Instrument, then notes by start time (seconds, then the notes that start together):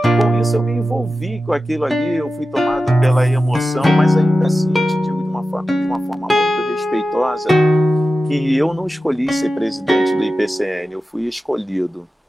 hollow-body jazz guitar
Already playing: D5
0.04 A#2 A#3 D4 F4
1.91 D4
2.56 D4 F4
2.88 B2
3.55 D3
3.84 D#3 F#3 C#4 F#4 A#4
4.76 A#4
5.69 C#4
6.30 G#4
7.49 D#3 F#4
9.28 C#4
9.88 C#4 F#4 A#4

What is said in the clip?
Com isso, eu me envolvi com aquilo ali, eu fui tomado pela emoção, mas ainda assim eu te digo de uma, de uma forma muito respeitosa que eu não escolhi ser presidente do IPCN, eu fui escolhido